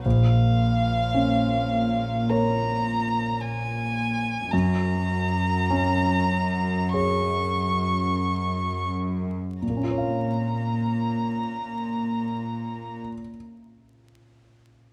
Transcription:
<<
  \new Staff \with { instrumentName = "Violin" } { \time 4/4 \key bes \minor \tempo 4 = 48 f''2 bes''4 aes''4 | bes''2 des'''4. r8 | bes''1 | }
  \new Staff \with { instrumentName = "Grand piano" } { \time 4/4 \key bes \minor bes,,4 des'4 <bes' des''>2 | ges,4 des'4 <aes' des''>2 | <bes, bes des' f' des'' f''>1 | }
  \new Staff \with { instrumentName = "Cello section" } { \clef bass \time 4/4 \key bes \minor bes,1 | ges,1 | bes,1 | }
>>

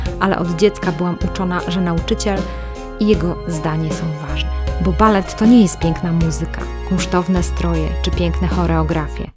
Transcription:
<<
  \new Staff \with { instrumentName = "Analog synth pad" } { \time 4/4 \key f \phrygian \tempo 4 = 78 <aes' f'' c'''>1 | <aes' ges'' c'''>1 | <aes' des'' bes''>1 | }
  \new Staff \with { instrumentName = "Upright piano" } { \time 4/4 \key f \phrygian << { r1 | r2 r8 ees''16 f''16 ges''8 aes''8 | r1 | } \\ { f8 c'8 f'8 c'8 aes'8 c'8 c''8 c'8 | aes8 ees'8 c''8 ees'8 c''8 ees'8 aes8 ees'8 | bes8 f'8 des''8 f'8 des''8 f'8 bes8 f'8 | } >> }
  \new Staff \with { instrumentName = "Sub bass" } { \clef bass \time 4/4 \key f \phrygian f,,4~ f,,16 r16 aes,,4 bes,,4 ees,,8 | aes,,4~ aes,,16 r16 c,4 aes,,4 f,,8 | bes,,4~ bes,,16 r16 c,4 des,4 bes,,8 | }
  \new DrumStaff \with { instrumentName = "Drums" } \drummode { \time 4/4 <hh bd>8 hh8 <hh sn>8 <hh bd>8 hh8 <hh bd>16 hh16 <hh sn>8 hh8 | <hh bd>8 hh8 <hh sn>8 hh8 <hh bd>8 hh16 hh16 <hh sn>8 <hh bd>8 | <hh bd>8 hh8 <hh sn>16 hh16 <hh bd>8 hh8 <hh bd>8 <hh sn>8 hh8 | }
>>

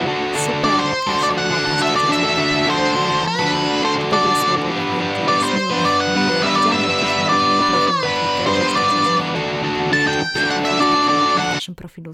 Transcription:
<<
  \new Staff \with { instrumentName = "Lead electric guitar" } { \time 4/4 \key d \mixolydian \tempo 4 = 103 r4 d''16 c''8. d''16 fis''8. e''16 d''16 e''8~ | e''8 c''4 b'4 c''8 d''8. r16 | r4 d''16 c''8. d''16 fis''8. e''16 d''16 e''8~ | e''8 d''4 b'4 c''8 d''8. r16 |
r4 a''16 g''8. fis''16 e''16 d''8 d''8 fis''8 | }
  \new Staff \with { instrumentName = "Overdriven electric guitar" } { \time 4/4 \key d \mixolydian <d d' fis' a'>8 <d d' fis' a'>8 <d d' fis' a'>16 <d' fis' a'>8 <d' fis' a'>8. <d d' fis' a'>16 <d' fis' a'>16 <d d' fis' a'>16 <d' fis' a'>16 <d d' fis' a'>16 <d' fis' a'>16 | <d d' fis' a'>8 <d d' fis' a'>8 <d d' fis' a'>16 <d' fis' a'>8 <d' fis' a'>8. <d d' fis' a'>16 <d' fis' a'>16 <d d' fis' a'>16 <d' fis' a'>16 <d d' fis' a'>16 <d' fis' a'>16 | <g b d' b'>8 <g b d' b'>8 <g b d' b'>16 <b d' b'>8 <b d' b'>8. <g b d' b'>16 <b d' b'>16 <g b d' b'>16 <b d' b'>16 <g b d' b'>16 <b d' b'>16 | <g b d' b'>8 <g b d' b'>8 <g b d' b'>16 <b d' b'>8 <b d' b'>8. <g b d' b'>16 <b d' b'>16 <g b d' b'>16 <b d' b'>16 <g b d' b'>16 <b d' b'>16 |
<d d' fis' a'>8 <d d' fis' a'>8 <d d' fis' a'>16 <d' fis' a'>8 <d' fis' a'>8. <d d' fis' a'>16 <d' fis' a'>16 <d d' fis' a'>16 <d' fis' a'>16 <d d' fis' a'>16 <d' fis' a'>16 | }
>>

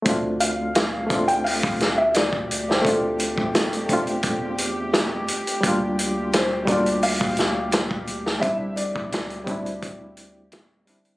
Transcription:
<<
  \new Staff \with { instrumentName = "Felt piano" } { \time 4/4 \key d \minor \tempo 4 = 86 r8 f''8 f''8. g''16 f''8. e''16 d''8. c''16 | a'4 r2. | r4 c''8 d''8 f''2 | e''8 d''2 r4. | }
  \new Staff \with { instrumentName = "Synth drone" } { \time 4/4 \key d \minor g'1~ | g'1~ | g'1~ | g'1 | }
  \new Staff \with { instrumentName = "Reed electric piano" } { \time 4/4 \key d \minor <a c' d' f'>4. <a c' d' f'>2~ <a c' d' f'>8 | <a c' d' f'>4. <a c' d' f'>2~ <a c' d' f'>8 | <g bes d' f'>4. <g bes d' f'>2~ <g bes d' f'>8 | <g c' d' e'>4. <g c' d' e'>2 <g c' d' e'>8 | }
  \new Staff \with { instrumentName = "Analog synth bass" } { \clef bass \time 4/4 \key d \minor d,1 | d,4 e,2~ e,8 r8 | d,1 | c,4 d,2 e,8 g,,8 | }
  \new DrumStaff \with { instrumentName = "Drums" } \drummode { \time 4/4 <hh bd>8 hh8 <hh sn>8 <hh bd>16 hh16 hho16 bd16 <hh sn>8 <hh sn>16 bd16 hh16 sn16 | <hh bd>8 hh16 bd16 <hh sn>16 hh16 <hh bd>16 hh16 <hh bd>8 hh8 <hh sn>8 hh16 hh16 | <hh bd>8 hh8 <hh sn>8 <hh bd>16 hh16 hho16 bd16 <hh sn>8 <hh sn>16 bd16 hh16 sn16 | <hh bd>8 hh16 bd16 <hh sn>16 hh16 <hh bd>16 hh16 <hh bd>8 hh8 <hh sn>8 hh16 hh16 | }
>>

